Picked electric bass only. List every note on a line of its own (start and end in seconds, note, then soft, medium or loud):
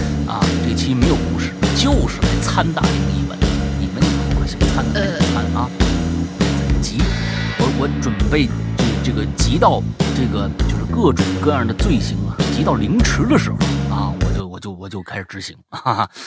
0.00 0.24 D2 medium
0.43 0.85 E2 medium
1.02 1.44 E2 loud
1.62 2.05 C#2 loud
2.23 2.65 A1 medium
2.81 3.24 C#2 medium
3.42 3.84 C#2 loud
4.00 4.43 C#2 medium
4.61 5.03 D2 medium
5.20 5.62 E2 medium
5.80 6.23 E2 loud
6.39 6.82 C#2 medium
7.00 7.49 A1 medium
7.61 8.10 D2 medium
8.19 8.44 C#2 medium
8.49 8.74 A1 medium
8.80 9.29 C#2 medium
9.39 9.89 A1 medium
10.00 10.49 D2 medium
10.59 10.84 A1 loud
10.89 11.14 E2 medium
11.19 11.69 F#2 medium
11.79 12.29 A1 medium
12.38 12.89 D2 medium
12.99 13.25 C#2 medium
13.29 13.55 A1 medium
13.59 14.10 C#2 medium
14.21 14.40 A1 medium